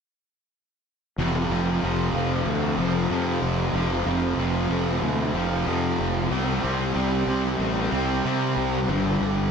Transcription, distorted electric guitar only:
1.18 1.82 F2 medium
1.18 1.51 C3 medium
1.18 1.49 F3 medium
1.49 1.82 C3 medium
1.49 1.84 F3 medium
1.82 3.10 F2 medium
1.82 2.16 C3 medium
1.82 2.14 F3 medium
2.15 2.80 C3 soft
2.15 2.77 F3 medium
2.79 3.11 C3 medium
2.79 3.11 F3 medium
3.10 3.73 F2 medium
3.10 3.75 C3 medium
3.10 3.76 F3 medium
3.74 4.37 F2 medium
3.74 4.07 C3 medium
3.74 4.05 F3 medium
4.07 4.39 C3 medium
4.07 4.39 F3 medium
4.38 5.03 F2 medium
4.38 4.71 C3 medium
4.38 4.69 F3 medium
4.70 5.36 C3 medium
4.70 5.33 F3 medium
5.35 5.65 C3 medium
5.35 5.67 F3 medium
5.65 6.29 F2 medium
5.65 6.29 C3 medium
5.65 6.30 F3 medium
6.30 6.94 C3 medium
6.30 6.65 G3 medium
6.30 6.63 C4 medium
6.63 6.96 G3 medium
6.63 6.97 C4 medium
6.95 7.60 C3 medium
6.95 7.30 G3 medium
6.95 7.27 C4 medium
7.28 7.94 G3 soft
7.28 7.92 C4 medium
7.92 8.25 G3 medium
7.92 8.27 C4 medium
8.25 8.87 C3 medium
8.25 8.88 G3 medium
8.25 8.93 C4 medium
8.88 9.51 G2 medium
8.88 9.23 D3 medium
8.88 9.21 G3 medium
9.22 9.51 D3 medium
9.22 9.51 G3 medium

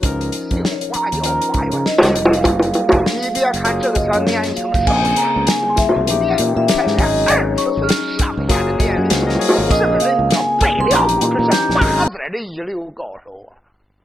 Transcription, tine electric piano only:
0.03 1.14 F3 medium
0.03 1.15 C#4 medium
0.03 1.15 D#4 medium
0.03 1.16 A#4 medium
1.23 2.35 F3 medium
1.23 2.35 C#4 medium
1.23 2.36 D#4 medium
1.23 2.36 A#4 medium
2.44 3.56 F#3 medium
2.44 3.56 A#3 medium
2.44 3.57 F4 medium
2.44 3.57 G#4 medium
3.65 4.77 F#3 medium
3.65 4.77 A#3 medium
3.65 4.78 F4 medium
3.65 4.78 G#4 medium
4.86 5.98 C#3 medium
4.86 5.98 A#3 medium
4.86 5.99 C4 medium
4.86 5.99 G#4 medium
6.08 6.63 E3 medium
6.08 6.64 C#4 medium
6.08 6.64 D#4 medium
6.08 6.65 G4 medium
6.68 6.98 E3 medium
6.68 6.98 C#4 medium
6.68 6.99 D#4 medium
6.68 7.00 G4 medium
6.98 8.09 F#3 medium
6.98 8.10 C#4 medium
6.98 8.10 D#4 medium
6.98 8.11 G#4 medium
8.48 9.05 F#3 loud
8.48 9.05 A#3 medium
8.48 8.80 F4 medium
8.48 8.81 G#4 loud
8.80 8.97 D#5 medium
8.80 8.97 G#5 medium
8.97 9.10 C#5 medium
8.97 9.09 F#5 medium
9.10 9.27 C5 medium
9.10 9.27 F5 medium
9.27 9.40 A#4 medium
9.27 9.39 D#5 medium
9.39 9.57 G#4 medium
9.39 9.56 C#5 medium
9.57 9.86 F4 medium
9.57 9.86 A#4 medium
9.68 10.80 C#3 medium
9.68 10.81 A#3 medium
9.68 10.81 C4 medium
9.68 10.82 G#4 medium
10.89 11.46 E3 medium
10.89 11.46 C#4 medium
10.89 11.47 D#4 medium
10.89 11.47 G4 medium
11.50 11.81 E3 medium
11.50 11.80 C#4 medium
11.50 11.81 D#4 medium
11.50 11.83 G4 medium
11.80 12.08 F#3 medium
11.80 12.08 C#4 medium
11.80 12.08 D#4 medium
11.80 12.08 G#4 loud

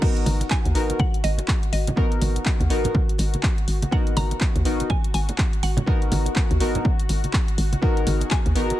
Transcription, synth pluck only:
0.51 1.01 G#5 loud
1.00 1.25 F#5 loud
1.24 1.71 D#5 medium
1.73 3.15 D#5 medium
3.92 4.17 F#5 loud
4.17 4.92 A#5 loud
4.90 5.01 G#5 loud
5.14 5.64 G#5 loud
5.63 6.57 F#5 medium
8.31 8.77 G#5 loud

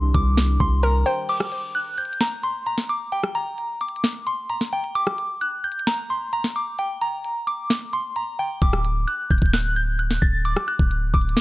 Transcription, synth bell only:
0.00 0.12 C6 medium
0.14 0.57 D6 medium
0.60 0.80 C6 medium
0.83 1.03 A#5 medium
1.06 1.26 G5 medium
1.29 1.72 D6 loud
1.75 1.95 F#6 medium
1.98 2.18 G6 medium
2.21 2.41 A#5 medium
2.43 2.64 C6 medium
2.66 2.87 A#5 medium
2.89 3.09 D6 medium
3.12 3.32 G5 medium
3.35 3.78 A#5 medium
3.81 4.24 D6 medium
4.27 4.47 C6 medium
4.50 4.70 A#5 medium
4.73 4.93 G5 medium
4.95 5.38 D6 loud
5.41 5.61 F#6 medium
5.64 5.84 G6 medium
5.87 6.07 A#5 medium
6.10 6.30 C6 medium
6.33 6.53 A#5 medium
6.56 6.76 D6 medium
6.79 6.99 G5 medium
7.01 7.45 A#5 medium
7.47 7.90 D6 medium
7.93 8.13 C6 medium
8.16 8.36 A#5 medium
8.39 8.59 G5 medium
8.62 9.05 D6 loud
9.07 9.28 F#6 medium
9.31 9.51 G6 medium
9.54 9.74 F#6 medium
9.76 9.96 G6 medium
9.99 10.19 F#6 medium
10.22 10.42 A6 medium
10.45 10.65 D6 medium
10.68 11.11 F#6 medium
11.14 11.40 D6 medium

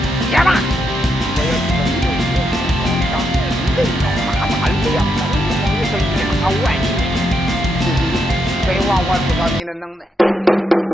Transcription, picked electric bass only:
0.04 0.16 C2 loud
0.21 0.33 C2 medium
0.38 0.50 C2 loud
0.55 0.67 C2 medium
0.71 0.83 A1 medium
0.88 1.00 C3 medium
1.04 1.16 C2 loud
1.21 1.33 G2 medium
1.37 1.53 F1 loud
1.53 1.69 F1 loud
1.70 1.86 F1 medium
1.87 2.03 F1 medium
2.03 2.19 F1 medium
2.20 2.36 C2 medium
2.36 2.52 F1 loud
2.54 2.69 F1 medium
2.69 2.85 F1 loud
2.86 3.02 F1 medium
3.02 3.17 F1 loud
3.18 3.34 F1 loud
3.34 3.50 F1 loud
3.52 3.67 C2 medium
3.68 3.84 F1 medium
3.85 4.00 F1 medium
4.00 4.16 G1 loud
4.18 4.33 G1 medium
4.33 4.50 G1 medium
4.51 4.66 G1 medium
4.67 4.83 G1 loud
4.85 4.99 D2 loud
5.00 5.16 G1 loud
5.17 5.33 G1 medium
5.34 5.49 G1 loud
5.50 5.66 G1 medium
5.68 5.83 G1 loud
5.83 5.99 G1 medium
6.00 6.16 G1 medium
6.17 6.32 D2 medium
6.33 6.48 G1 medium
6.50 6.65 G1 medium
6.66 6.81 F1 loud
6.84 6.99 F1 medium
6.99 7.15 F1 medium
7.15 7.31 F1 medium
7.32 7.47 F1 loud
7.48 7.64 C2 medium
7.64 7.80 F1 medium
7.81 7.96 F1 medium
7.97 8.13 F1 loud
8.14 8.30 F1 medium
8.31 8.47 F1 loud
8.47 8.63 F1 medium
8.64 8.79 F1 medium
8.80 8.96 C2 medium
8.97 9.12 F1 loud
9.13 9.29 F#1 loud
9.30 9.46 G1 loud
9.47 9.60 G1 medium

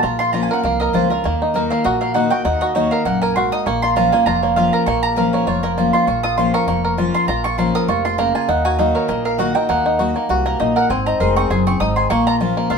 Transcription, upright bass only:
0.03 0.46 A#1 loud
0.64 0.90 C2 medium
0.94 1.20 C#2 medium
1.25 1.67 D#2 loud
1.85 2.28 A#1 medium
2.45 2.88 D#2 loud
3.05 3.48 A#1 medium
3.66 4.09 A#1 medium
4.26 4.69 F1 medium
4.87 5.29 A#1 medium
5.47 5.90 F1 medium
6.07 6.50 A#1 loud
6.67 7.10 F1 medium
7.28 7.71 A#1 medium
7.88 8.31 F1 medium
8.48 8.91 D#2 loud
9.09 9.51 A#1 medium
9.69 10.12 D#2 loud
10.29 10.55 C2 medium
10.60 10.86 A#1 medium
10.90 11.11 G#1 loud
11.20 11.46 F1 medium
11.50 11.76 F#1 medium
11.80 12.06 G#1 medium
12.10 12.53 A#1 loud
12.70 12.77 C2 medium

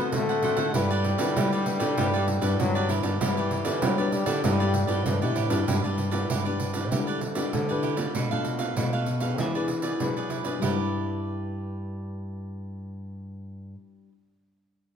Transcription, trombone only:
0.00 0.15 B3 loud
0.13 0.76 A3 medium
0.74 2.59 G3 medium
2.60 2.92 F#3 medium
3.21 3.84 E3 medium
3.83 4.11 F#3 medium
4.12 4.41 G3 medium
4.44 5.08 G3 medium
5.06 5.68 E3 medium

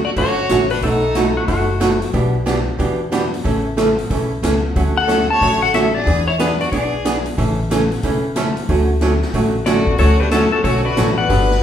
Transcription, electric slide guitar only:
0.05 0.10 D5 medium
0.18 0.72 C#5 loud
0.71 0.83 B4 medium
0.83 1.38 A4 medium
1.37 1.47 F#4 medium
1.48 1.98 F#4 medium
4.97 5.30 F#5 medium
5.30 5.60 A5 medium
5.62 5.74 F#5 medium
5.75 5.94 E5 loud
5.94 6.27 D5 medium
6.28 6.39 C#5 medium
6.40 6.59 B4 medium
6.61 6.71 D5 medium
6.72 7.22 D5 medium
9.66 9.97 A4 medium
9.66 9.99 D5 medium
9.99 10.18 A4 medium
9.99 10.20 C#5 medium
10.20 10.31 G4 medium
10.20 10.31 B4 medium
10.32 10.51 F#4 medium
10.32 10.51 A4 medium
10.52 10.64 F#4 medium
10.52 10.63 A4 medium
10.64 10.83 A4 medium
10.64 10.85 C#5 loud
10.85 11.15 B4 medium
10.85 11.17 D5 loud
11.18 11.62 D5 medium
11.18 11.62 F#5 medium

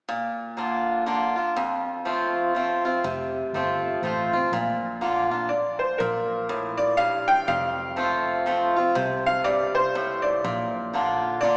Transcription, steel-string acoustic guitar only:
0.09 1.03 A#2 medium
0.57 1.05 D3 soft
0.57 1.05 A#3 soft
0.57 1.05 D4 medium
0.57 1.05 F4 soft
1.06 1.35 D3 medium
1.06 1.35 A#3 medium
1.06 1.36 D4 medium
1.06 1.35 F4 medium
1.36 1.56 D4 soft
1.36 1.55 F4 medium
1.56 2.51 F2 medium
2.05 2.53 F3 soft
2.05 2.53 A3 medium
2.05 2.54 C4 medium
2.05 2.54 F4 medium
2.55 2.83 F3 soft
2.55 2.84 A3 medium
2.55 2.84 C4 medium
2.55 2.84 F4 medium
2.85 3.04 C4 soft
2.85 3.04 F4 medium
3.04 3.99 C3 medium
3.54 4.01 F3 soft
3.54 4.02 A3 soft
3.54 4.02 C4 medium
3.54 4.02 F4 soft
4.03 4.32 F3 soft
4.03 4.32 A3 medium
4.03 4.32 C4 medium
4.03 4.32 F4 medium
4.33 4.53 C4 soft
4.33 4.52 F4 soft
4.53 5.47 A#2 medium
5.01 5.30 D3 soft
5.01 5.30 A#3 medium
5.01 5.30 D4 soft
5.01 5.30 F4 medium
5.31 5.51 D4 soft
5.31 5.50 F4 soft
6.00 6.95 A#2 medium
6.49 6.97 A2 medium
6.97 7.46 G2 medium
7.48 8.43 F2 medium
7.96 8.44 F3 soft
7.96 8.44 A3 medium
7.96 8.45 C4 medium
7.96 8.45 F4 medium
8.46 8.75 F3 medium
8.46 8.75 A3 medium
8.46 8.76 C4 medium
8.46 8.75 F4 medium
8.76 8.96 C4 soft
8.76 8.95 F4 medium
8.95 9.90 C3 medium
9.45 9.92 G2 medium
9.95 10.42 A2 medium
10.44 11.39 A#2 medium
10.93 11.41 D3 soft
10.93 11.41 A#3 medium
10.93 11.42 D4 medium
10.93 11.42 F4 medium
11.43 11.57 D3 medium
11.43 11.57 A#3 medium
11.43 11.57 D4 medium
11.43 11.57 F4 medium

